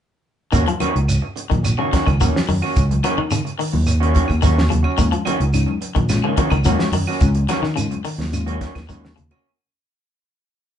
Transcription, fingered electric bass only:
0.53 0.64 D#2 medium
0.82 muted fingered electric bass stroke soft
0.96 1.18 C#2 medium
1.51 1.74 A#1 medium
1.93 muted fingered electric bass stroke soft
2.07 2.18 C#2 medium
2.21 2.33 D#2 medium
2.49 2.60 F#2 medium
2.77 3.00 C#2 medium
3.18 3.41 D#3 medium
3.73 4.20 D#2 medium
4.29 4.41 D#2 medium
4.44 4.67 D#2 medium
4.72 4.83 D#2 medium
4.99 5.11 D#2 loud
5.27 muted fingered electric bass stroke soft
5.40 5.64 C#2 medium
5.96 6.19 A#1 medium
6.37 muted fingered electric bass stroke soft
6.51 6.63 C#2 medium
6.65 6.77 D#2 medium
6.79 muted fingered electric bass stroke soft
6.92 7.05 F#2 medium
7.21 7.45 C#2 medium
7.62 7.86 D#3 medium
8.18 8.65 D#2 medium
8.76 8.87 D#2 medium
8.90 9.13 D#2 medium
9.18 9.29 D#2 medium

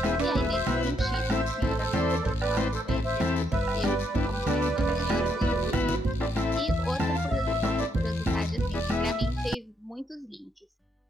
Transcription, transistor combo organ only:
0.04 0.15 B3 medium
0.04 0.15 E4 medium
0.04 0.16 G#4 medium
0.35 0.47 B3 medium
0.35 0.47 E4 medium
0.35 0.47 G#4 medium
0.67 0.89 B3 medium
0.67 0.90 E4 medium
0.67 0.90 B4 medium
1.30 1.42 C4 medium
1.30 1.42 E4 medium
1.30 1.42 A4 medium
1.62 1.73 C4 medium
1.62 1.73 E4 medium
1.62 1.73 A4 medium
1.93 2.16 C4 medium
1.93 2.16 E4 medium
1.93 2.16 C5 medium
2.57 2.68 C4 medium
2.57 2.68 E4 medium
2.57 2.68 C5 medium
2.88 3.00 C4 medium
2.88 3.00 E4 medium
2.88 3.00 A4 medium
3.20 3.42 C4 medium
3.20 3.42 E4 medium
3.20 3.42 A4 medium
3.83 3.94 B3 medium
3.83 3.94 D4 medium
3.83 3.95 G4 medium
4.14 4.26 B3 medium
4.14 4.26 D4 medium
4.14 4.26 E4 medium
4.46 4.69 B3 medium
4.46 4.69 D4 medium
4.46 4.69 A4 medium
5.09 5.21 B3 medium
5.09 5.21 E4 medium
5.09 5.21 G#4 medium
5.41 5.52 B3 medium
5.41 5.52 E4 medium
5.41 5.53 B4 medium
5.73 5.95 B3 medium
5.73 5.95 E4 medium
5.73 5.95 B4 medium
6.20 6.26 C4 medium
6.20 6.26 E4 medium
6.20 6.26 A4 medium
6.35 6.58 C4 medium
6.35 6.58 E4 medium
6.35 6.58 A4 medium
6.99 7.16 C4 medium
6.99 7.16 E4 medium
6.99 7.17 A4 medium
7.47 7.52 C4 medium
7.47 7.53 E4 medium
7.47 7.53 A4 medium
7.63 7.85 C4 medium
7.63 7.85 E4 medium
7.63 7.85 A4 medium
8.26 8.43 C4 medium
8.26 8.43 E4 medium
8.26 8.43 A4 medium
8.74 8.79 B3 medium
8.74 8.79 E4 medium
8.74 8.79 G#4 medium
8.89 9.11 B3 medium
8.89 9.12 E4 medium
8.89 9.12 G#4 medium

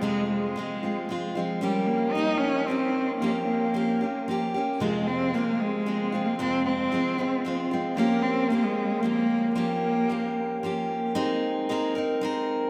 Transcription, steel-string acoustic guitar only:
0.01 0.56 F2 medium
0.01 0.56 C3 medium
0.01 0.54 F3 medium
0.01 0.56 G#3 medium
0.01 0.57 C4 medium
0.01 0.57 F4 medium
0.56 0.83 F3 medium
0.56 0.83 G#3 medium
0.56 0.83 C4 soft
0.56 0.82 F4 medium
0.83 1.08 F3 soft
0.83 1.09 G#3 soft
0.83 1.10 C4 soft
0.83 1.10 F4 soft
1.09 1.36 F3 medium
1.09 1.36 G#3 medium
1.09 1.35 C4 medium
1.09 1.34 F4 medium
1.35 1.60 F3 soft
1.35 1.62 G#3 soft
1.35 1.62 C4 soft
1.35 1.62 F4 medium
1.61 2.14 F3 medium
1.61 2.15 A#3 medium
1.61 2.16 C#4 medium
1.61 2.16 G4 medium
2.15 2.67 F3 soft
2.15 2.68 A#3 medium
2.15 2.70 C#4 medium
2.15 2.70 G4 medium
2.68 3.21 F3 soft
2.68 3.21 A#3 medium
2.68 3.23 G4 medium
3.22 3.73 F3 medium
3.22 3.74 A#3 medium
3.22 3.75 C#4 medium
3.22 3.75 G4 medium
3.74 4.01 F3 medium
3.74 4.01 A#3 soft
3.74 4.01 C#4 medium
3.74 4.00 G4 medium
4.01 4.28 A#3 soft
4.01 4.28 C#4 soft
4.01 4.27 G4 soft
4.28 4.54 F3 medium
4.28 4.55 A#3 medium
4.28 4.55 C#4 medium
4.28 4.53 G4 medium
4.54 4.81 A#3 soft
4.54 4.82 C#4 soft
4.54 4.81 G4 medium
4.80 5.33 F2 medium
4.80 5.33 C3 medium
4.80 5.33 F3 medium
4.80 5.34 G#3 medium
4.80 5.34 C4 medium
4.80 5.34 F4 medium
5.34 5.85 F3 medium
5.34 5.85 G#3 medium
5.34 5.87 C4 medium
5.34 5.87 F4 soft
5.86 6.13 F3 soft
5.86 6.13 G#3 soft
5.86 6.13 C4 soft
5.86 6.11 F4 medium
6.12 6.39 F3 soft
6.12 6.39 G#3 soft
6.12 6.39 C4 soft
6.12 6.39 F4 soft
6.39 6.92 F2 medium
6.39 6.92 C3 medium
6.39 6.91 F3 medium
6.39 6.91 G#3 medium
6.39 6.93 C4 medium
6.39 6.94 F4 medium
6.92 7.19 F3 medium
6.92 7.19 G#3 medium
6.92 7.18 C4 medium
6.92 7.17 F4 medium
7.18 7.43 F3 soft
7.18 7.45 G#3 soft
7.18 7.45 C4 soft
7.18 7.45 F4 soft
7.45 7.72 F3 medium
7.45 7.72 G#3 medium
7.45 7.72 C4 medium
7.45 7.70 F4 medium
7.71 7.96 F3 soft
7.71 7.98 G#3 soft
7.71 7.98 C4 soft
7.71 7.98 F4 medium
7.97 8.49 F3 medium
7.97 8.51 A#3 medium
7.97 8.51 C#4 medium
7.97 8.52 G4 medium
8.50 9.01 F3 medium
8.50 9.04 A#3 medium
8.50 9.04 C#4 medium
8.50 9.04 G4 medium
9.03 9.54 F3 medium
9.03 9.56 A#3 medium
9.03 9.56 C#4 medium
9.03 9.57 G4 medium
9.55 10.08 F3 medium
9.55 10.09 A#3 medium
9.55 10.10 C#4 medium
9.55 10.11 G4 medium
10.09 10.62 F3 soft
10.09 10.63 A#3 medium
10.09 10.64 C#4 medium
10.09 10.64 G4 medium
10.63 11.15 F3 medium
10.63 11.15 A#3 medium
10.63 11.16 C#4 medium
10.63 11.16 G4 medium
11.15 11.68 G#3 medium
11.15 11.69 C4 medium
11.15 11.69 D#4 medium
11.15 11.71 A#4 medium
11.69 11.96 G#3 medium
11.69 11.95 C4 medium
11.69 11.96 D#4 medium
11.69 11.94 A#4 medium
11.95 12.22 C4 soft
11.95 12.22 D#4 soft
11.95 12.22 A#4 medium
12.21 12.69 G#3 medium
12.21 12.69 C4 medium
12.21 12.69 D#4 medium
12.21 12.69 A#4 medium

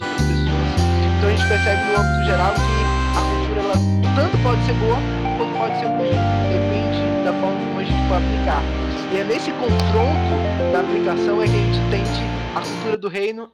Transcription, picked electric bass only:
0.19 0.69 D2 medium
0.77 1.77 F2 loud
1.97 2.47 D2 medium
2.57 3.56 C2 loud
3.74 4.24 G2 medium
4.33 5.33 A#1 medium
6.12 7.12 G1 loud
7.90 8.90 C2 loud
9.69 10.68 F2 medium
11.46 12.46 A#1 loud

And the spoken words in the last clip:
outras pessoas. Então a gente percebe no âmbito geral que a cultura ela tanto pode ser boa quanto pode ser ruim depende da forma como a gente for aplicar. Sim. E é nesse confronto da aplicação é que a gente tente a cultura do reino